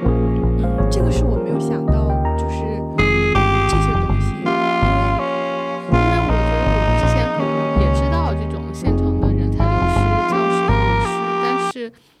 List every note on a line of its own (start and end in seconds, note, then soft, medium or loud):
0.02 0.38 A#1 loud
0.02 1.47 F3 medium
0.02 1.48 A#3 medium
0.07 1.49 C#4 medium
0.07 0.43 G#4 medium
0.43 0.75 A#1 medium
0.64 0.78 C5 medium
0.64 0.78 F5 medium
0.78 0.98 G#1 medium
0.78 0.99 G#4 medium
0.78 0.99 C#5 medium
1.00 1.14 A#1 medium
1.00 1.35 G4 medium
1.00 1.35 C5 medium
1.16 1.34 A#1 medium
1.36 1.72 F4 medium
1.36 1.71 A#4 medium
1.49 2.94 D#3 medium
1.49 2.95 A#3 medium
1.49 2.96 C#4 medium
1.55 2.97 G4 medium
1.88 2.25 C#2 medium
1.88 2.08 D#5 medium
2.10 2.24 G5 medium
2.25 2.91 D#2 medium
2.25 2.94 A#5 medium
2.95 3.31 F1 medium
2.95 4.41 D#3 medium
2.95 4.41 G#3 medium
2.95 4.42 C4 medium
2.95 3.32 G#4 loud
3.01 3.07 D#4 medium
3.08 4.47 F4 medium
3.35 3.68 G1 medium
3.35 4.04 G4 loud
3.72 3.91 G#1 medium
3.94 4.07 F1 medium
4.09 4.28 G1 medium
4.42 5.87 F3 medium
4.42 5.88 A#3 medium
4.42 5.89 C#4 medium
4.42 5.21 F4 loud
4.48 5.90 G4 medium
4.82 5.15 G#1 medium
5.20 5.77 C#4 medium
5.88 6.25 A#1 loud
5.88 7.34 F3 medium
5.88 7.35 A#3 medium
5.92 7.36 C#4 medium
5.92 6.31 F4 loud
5.92 7.37 G#4 medium
6.29 6.61 A#1 medium
6.29 7.41 D#4 loud
6.66 6.85 G#1 medium
6.88 7.01 A#1 medium
7.03 7.22 A#1 medium
7.36 8.81 D#3 medium
7.36 8.82 A#3 medium
7.36 8.49 C#4 medium
7.40 8.83 C#4 medium
7.40 8.84 G4 medium
7.76 8.13 C#2 medium
8.13 8.78 D#2 medium
8.82 10.27 F3 medium
8.82 10.28 C4 medium
8.82 10.29 D#4 medium
8.86 9.18 F1 loud
8.86 10.30 G#4 medium
9.23 9.55 G1 medium
9.59 9.78 G#1 medium
9.59 10.34 F4 medium
9.81 9.94 F1 medium
9.96 10.15 G1 medium
10.29 11.71 F3 medium
10.29 11.71 A#3 medium
10.29 10.70 G4 loud
10.34 11.71 C#4 medium
10.34 11.71 G4 medium
10.69 11.01 G#1 medium
10.69 11.07 A#4 medium
11.05 11.71 G4 loud